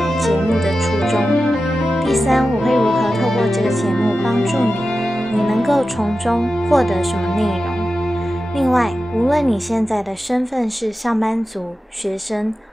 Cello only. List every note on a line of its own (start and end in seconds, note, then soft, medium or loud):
0.00 0.49 E2 medium
0.49 1.03 F2 medium
1.01 1.54 A2 medium
1.54 2.05 E2 medium
2.07 2.58 D2 medium
2.59 3.10 C3 medium
3.11 3.66 A#2 medium
3.64 4.18 A2 medium
4.19 4.75 A#2 soft
4.76 5.35 C3 soft
5.37 6.01 C3 soft
6.02 9.42 F2 soft